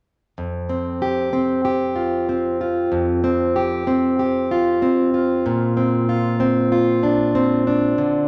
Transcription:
0.38 F2
0.69 C4
1.02 G4
1.33 C4
1.65 G4
1.96 F4
2.29 C4
2.61 F4
2.92 F2
3.24 C4
3.56 G4
3.87 C4
4.19 G4
4.51 F4
4.82 C4
5.14 F4
5.46 A#2
5.77 C4
6.09 F4
6.40 C4
6.72 F4
7.03 D4
7.35 C4
7.67 D4
7.98 D3

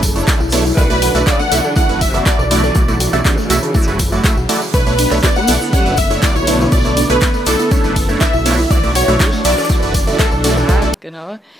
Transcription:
Already playing: F#1 C#3 D3 A3 A4
0.02 kick, open hi-hat, tambourine, shaker
0.16 A3 D4 E4 C#5 E5, tambourine
0.27 A3 D4 E4 D5, kick, snare, clap, tambourine, shaker
0.40 B1 E4 E5, tambourine
0.52 A3 B3 D4 E4 B4 C#5, open hi-hat, tambourine
0.65 E4 E5, tambourine
0.77 B1 E3 F#3 A3 D4 E4 F#4 B4 D5, kick, tambourine, shaker
0.90 A3 E4 F#4 A4 B4 D5, tambourine
1.02 F#4 F#5, open hi-hat, tambourine, shaker
1.15 B1 A3 E4 F#4 D5 E5 E6, tambourine
1.27 A3 D4 E4 F#4 D5, kick, snare, clap, tambourine, shaker
1.39 A3 A4 F#5, snare, tambourine
1.52 B1 A3 E4 F#4 E5, open hi-hat, tambourine, shaker
1.64 A4 A5, tambourine
1.75 A3 E4 F#4 D5 E5 F#5, kick, tambourine, shaker
1.89 F#1 A3 E4 F#4 B4, tambourine
2.01 E5, kick, open hi-hat, tambourine, shaker
2.13 A3 E4 F#4 A4 D5 A5, closed hi-hat, tambourine
2.26 A3 E4 F#4 D5 E5, kick, snare, clap, tambourine, shaker
2.39 B1 A4 A5, tambourine
2.51 A3 D4 E4 F#4 D5, open hi-hat, tambourine, shaker
2.63 A4 A5, snare, tambourine
2.75 B1 C#3 A3 E4 F#4 D5, kick, tambourine, shaker
2.88 A3 E4 F#4 A4 D5, tambourine
3.00 F#4 F#5, open hi-hat, tambourine, shaker
3.13 B1 A3 E4 F#4 D5 E5 E6, closed hi-hat, tambourine
3.25 A3 D4 E4 F#4 D5, kick, snare, clap, tambourine, shaker
3.38 A3 A4, snare, tambourine
3.50 B1 A3 E4 F#4 E5, open hi-hat, tambourine, shaker
3.62 A4 A5, closed hi-hat, tambourine
3.74 A3 E4 F#4 D5 E5, kick, tambourine, shaker
3.87 F#1 A3 E4 F#4 B4, snare, tambourine
3.99 kick, open hi-hat, tambourine, shaker
4.12 A3 E4 F#4 D5 E5, tambourine
4.24 A3 E4 F#4 E5, kick, snare, clap, tambourine, shaker
4.37 B1 F#4 F#5, tambourine
4.49 A3 E4 F#4 A4 D5, open hi-hat, tambourine
4.62 tambourine
4.74 B1 D3 A3 B3 D4 E4 B4 C#5, kick, ride, tambourine, shaker
4.86 A3 D4 E4 A4 B4 C#5, tambourine
4.98 D4 D5, open hi-hat, ride, tambourine, shaker
5.11 B1 A3 D4 E4 A4 C#5 A5, tambourine
5.23 A3 B3 D4 E4 B4 C#5 D5, kick, snare, clap, ride, tambourine, shaker
5.36 A3 A4 F#5, snare, tambourine
5.47 B1 A3 D4 E4 D5, open hi-hat, ride, tambourine, shaker
5.61 E4 E5, tambourine
5.73 A3 C#4 D4 E4 C#5 F#5, kick, ride, tambourine, shaker
5.86 F#1 A3 D4 E4 B4, tambourine
5.97 E5, kick, open hi-hat, ride, tambourine, shaker
6.10 A3 D4 E4 C#5 E5, closed hi-hat, tambourine
6.22 A3 D4 E4 D5 E5, kick, snare, clap, ride, tambourine, shaker
6.35 B1 E4 C#5 E5, tambourine
6.47 A3 B3 D4 E4 B4 C#5, open hi-hat, ride, tambourine, shaker
6.60 E4 E5, snare, tambourine
6.72 B1 A3 D4 E4 C#5 D5, kick, ride, tambourine, shaker
6.85 A3 D4 E4 A4 C#5, tambourine
6.97 D4 D5, open hi-hat, ride, tambourine, shaker
7.09 B1 A3 D4 E4 A4 B4 C#5 A5, closed hi-hat, tambourine
7.21 A3 B3 D4 E4 B4 C#5, kick, snare, clap, ride, tambourine, shaker
7.34 A3 A4, snare, tambourine
7.46 B1 A3 D4 E4 A4 D5, open hi-hat, ride, tambourine, shaker
7.59 E4 E5, closed hi-hat, tambourine
7.71 A3 C#4 D4 E4 C#5, kick, ride, tambourine, shaker
7.84 F#1 A3 D4 E4 B4, snare, tambourine
7.96 kick, open hi-hat, ride, tambourine, shaker
8.09 A3 D4 E4 C#5 E5, tambourine
8.20 A3 D4 E4 D5 E5, kick, snare, clap, ride, tambourine, shaker
8.33 B1 E4 E5, tambourine
8.45 A3 B3 D4 E4 B4 C#5, open hi-hat, ride, tambourine
8.59 E4 E5, tambourine
8.71 B1 E3 F#3 A3 D4 E4 F#4 D5, kick, ride, tambourine, shaker
8.83 A3 E4 F#4 A4 D5, tambourine
8.95 F#4 C#5 F#5, open hi-hat, ride, tambourine, shaker
9.08 B1 A3 E4 F#4 D5 E5 E6, tambourine
9.20 A3 D4 E4 F#4 D5, kick, snare, clap, ride, tambourine, shaker
9.33 A3 A4, snare, tambourine
9.45 B1 A3 E4 F#4 D5 E5, snare, open hi-hat, ride, tambourine, shaker
9.51 snare, shaker
9.58 A4 A5, snare, tambourine, shaker
9.63 snare, shaker
9.69 A3 E4 F#4 D5 E5, kick, ride, tambourine, shaker
9.82 F#1 A3 E4 F#4 B4, tambourine
9.94 kick, open hi-hat, ride, tambourine
10.07 A3 E4 F#4 A4 D5 A5, tambourine
10.19 A3 E4 F#4 A4 E5 A5, kick, snare, clap, ride, tambourine, shaker
10.32 B1 A4 A5, tambourine
10.44 A3 D4 E4 F#4 D5, open hi-hat, ride, tambourine, shaker
10.57 A4 A5, snare, tambourine
10.69 B1 A3 E4 F#4 A4 D5, kick, ride, tambourine, shaker
10.82 A3 E4 F#4 A4 D5, tambourine

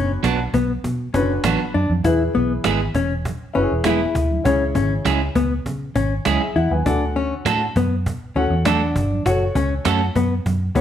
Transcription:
Already playing: F#1 B2 D3 C#4 F#4 B4
0.23 B1 F#3 B3 D4 F#4, cajon slap, high conga
0.54 B1 B3, cajon bass, low conga
0.84 B2, cajon bass, muted conga
1.14 F#1 D3 C#4 F#4 B4, cajon bass
1.44 A1 F#3 B3 D4 F#4, cajon slap, high conga
1.74 F#2 D4, cajon slap
1.90 F2, high conga
2.04 E2 E3 E4 G#4 B4, cajon bass, muted conga
2.33 B1 B3, cajon slap, muted conga
2.64 G#1 G#3 B3 E4 G#4, cajon slap, high conga
2.94 E1 C#4, cajon bass, cajon slap, low conga
3.10 cajon slap
3.25 cajon bass, muted conga
3.54 F#1 C#4 E4 F#4 B4, cajon slap
3.61 G#4
3.71 E1
3.84 G#3 B3 E4 G#4, cajon slap, high conga
4.15 D2, cajon bass
4.31 high conga
4.44 C#2 C#3 C#4 E4 G#4 C#5, cajon bass, muted conga
4.74 G#1 C#4, cajon bass, cajon slap, muted conga
5.05 C#2 G#3 C#4 E4 G#4, cajon slap, high conga
5.35 C#2 B3, cajon bass, low conga
5.66 C#3, cajon bass, muted conga
5.95 G#1 C#4, cajon bass
6.25 C#2 G#3 C#4 E4 G#4, cajon slap, high conga
6.40 G#4 E5
6.55 E2 E4 F#5, cajon slap
6.71 D#2 B4 G#5, high conga
6.85 D2 D3 D4 F#4 A4 F#5, cajon bass, muted conga
7.16 C#4, cajon slap, muted conga
7.45 A2 A3 D4 F#4 A4, cajon slap, high conga
7.76 F#2 B3, cajon bass, low conga
8.06 cajon bass, muted conga
8.35 D2 C#4 F#4 A4 F#5, cajon slap
8.50 E2
8.65 A3 D4 F#4 A4, cajon slap, high conga
8.96 G1, cajon bass
9.11 high conga
9.25 F#1 F#4 A4 C#5, cajon bass, muted conga
9.55 C#2 C#4, cajon bass, cajon slap
9.85 F#2 A3 C#4 F#4 A4, cajon slap, high conga
10.15 F#2 B3, cajon bass, low conga
10.46 F#2, cajon bass, muted conga
10.75 C#2 B3 F#4 A4 C#5, cajon bass

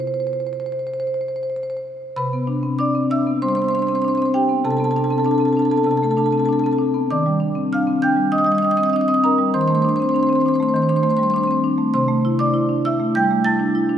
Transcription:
Already playing: C3 B3 E4
0.00 C5
0.07 C5
0.14 C5
0.20 C5
0.27 C5
0.33 C5
0.40 C5
0.47 C5
0.53 C5
0.60 C5
0.66 C5
0.72 C5
0.79 C5
0.87 C5
0.94 C5
1.00 C5
1.07 C5
1.14 C5
1.21 C5
1.28 C5
1.36 C5
1.43 C5
1.50 C5
1.56 C5
1.63 C5
1.70 C5
1.77 C5
2.16 C3 B4 B5
2.33 B3
2.47 D4
2.63 C4
2.79 D4 D5 D6
2.95 C4
3.11 D4 E5 E6
3.27 B3
3.42 G3 C5 C6
3.48 C5 C6
3.55 B3 C5 C6
3.62 C5 C6
3.68 C5 C6
3.74 D4 C6
3.79 C5 C6
3.87 C4 C5 C6
3.95 C5 C6
4.02 D4 C5 C6
4.08 C5 C6
4.15 C4 C5 C6
4.22 C5 C6
4.34 D4 G4 G5
4.49 B3
4.64 C3 A4 A5
4.71 A4 A5
4.77 B3 A4 A5
4.84 A4 A5
4.91 A4 A5
4.96 D4 A4 A5
5.04 A4 A5
5.10 C4 A4 A5
5.18 A4 A5
5.25 D4 A4 A5
5.31 A4 A5
5.38 C4 A4 A5
5.45 A4 A5
5.53 A4 A5
5.57 D4 A5
5.62 A4 A5
5.70 B3 A4 A5
5.76 A4 A5
5.83 C3 A4 A5
5.90 A4 A5
5.97 A4 A5
6.03 A3 A4 A5
6.11 A4 A5
6.17 D4 A4 A5
6.24 A4 A5
6.31 C4 A4 A5
6.38 A4 A5
6.45 D4 A4 A5
6.52 A4 A5
6.59 A4 A5
6.64 C4 A4 A5
6.72 A4 A5
6.78 D4
6.94 B3
7.11 D#3 D5 D6
7.26 G3
7.40 D4
7.55 C4
7.73 D4 F5 F6
7.87 C4
8.02 D4 G5 G6
8.16 G3
8.32 D4 D#5 D#6
8.38 D#5 D#6
8.44 G3 D#5 D#6
8.52 D#5 D#6
8.58 D#6
8.62 D4 D#5 D#6
8.70 D#5 D#6
8.77 C4 D#5 D#6
8.83 D#5 D#6
8.90 D4 D#5 D#6
8.96 D#6
9.01 D#5 D#6
9.08 C4 D#5 D#6
9.14 D#6
9.23 D4 A#4 A#5
9.38 G3
9.54 D#3 C5 C6
9.61 C5 C6
9.68 A3 C5 C6
9.75 C5 C6
9.82 D4 C5 C6
9.89 C5 C6
9.96 C5 C6
10.00 C4 C5 C6
10.09 C5 C6
10.15 D4 C6
10.19 C5 C6
10.27 C4 C5 C6
10.33 C5 C6
10.40 C5 C6
10.46 D4 C5 C6
10.54 C5 C6
10.60 A3 C5 C6
10.69 C5 C6
10.74 D#3 C5 C6
10.82 C5 C6
10.89 D4 C5 C6
10.96 C5 C6
11.03 A3 C5 C6
11.10 C5 C6
11.17 G3 C5 C6
11.23 C5 C6
11.30 D4 C5 C6
11.36 C5 C6
11.43 C5 C6
11.48 C4 C6
11.52 C5
11.64 D4
11.78 A3
11.94 C3 C5 C6
12.08 A3
12.25 E4
12.39 D4 D5 D6
12.54 E4
12.69 D4
12.85 E4 E5 E6
12.99 A3
13.15 G3 G5 G6
13.31 A3
13.44 E4 A5 A6
13.60 D4
13.75 E4
13.89 D4

